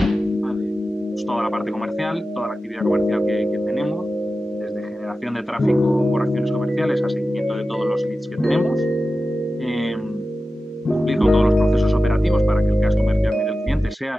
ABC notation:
X:1
M:4/4
L:1/16
Q:"Swing 16ths" 1/4=86
K:G#m
V:1 name="Vibraphone"
z2 d4 ^B4 c2 d2 z2 | ^B2 B8- B3 z3 | z2 d4 B4 c2 B2 z2 | A2 A8- A3 z3 |
z2 d4 ^B4 c2 d2 z2 |]
V:2 name="Tine electric piano"
[G,DFAd]16 | [G,DFAd]16 | [C,G,DEFB]16 | [D,A,C^E=G^B]12- [D,A,CEGB]2 [D,A,CEGd]2 |
[G,DFAd]16 |]
V:3 name="Sub bass" clef=bass
z16 | z16 | z16 | z16 |
G,,,12 z2 F,,, z |]